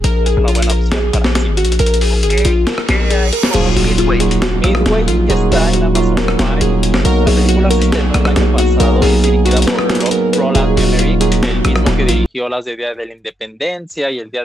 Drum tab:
CC |------------------------------------------------------------------------------------------------|------------------------------------------------------------------------------------------------|x-----------------------------------------------------------------------------------------------|------------------------------------------------------------------------------------------------|
HH |x-----------x-----------x---x---x---x-----------x-----------x-----------x-----------x---x---x---|x---x---x---o-----------x---x---x---x-----------x-----------x-----------x-----------x-----------|x-----------o-----------x-----------x-----x-----x-----------x-----------x-----------x-----------|x-----------o-----------x-----------x-----------x-----------x-----------x-----------x-----------|
SD |------------------------------------------------o-----------------o-----o-----------------------|------------------------------------------------o-----r-----o-----------------------------o-----|------------------------------------------------o-----------r-----r-----o-----------------------|------------------------------------------------o-----r-----o-----------------------------o-----|

CC |------------------------------------------------------------------------------------------------|------------------------------------------------------------------------------------------------|------------------------------------------------------------------------------------------------|
HH |x-----------o-----------x-----------x-----x-----x-----------x-----------x-----------x-----------|x-----------o-----------x-----------x--x--x--x--------------x--x--x--x--x-----------x-----------|x-----------o-----------x-----------x-----x-----x-----------x-----------x-----------x-----------|
SD |------------------------------------------------o-----------r-----r-----o-----------------------|------------------------------------------------o-----r-----o-----------------------------------|------------------------------------------------o-----------r-----r-----o-----------------------|